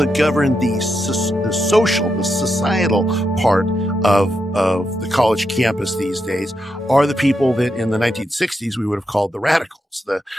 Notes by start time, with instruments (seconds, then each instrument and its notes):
Already playing: synth drone F#2 F#3, ambient pad A3 A4 A5, singing bowl F4, shakuhachi D5
1.01 shakuhachi D5
5.61 shakuhachi A4
6.77 shakuhachi C#5
7.03 ambient pad F5
7.91 shakuhachi B4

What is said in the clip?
that govern the the social, the societal part of of the college campus these days are the people that in the 1960s we would have called the radicals, the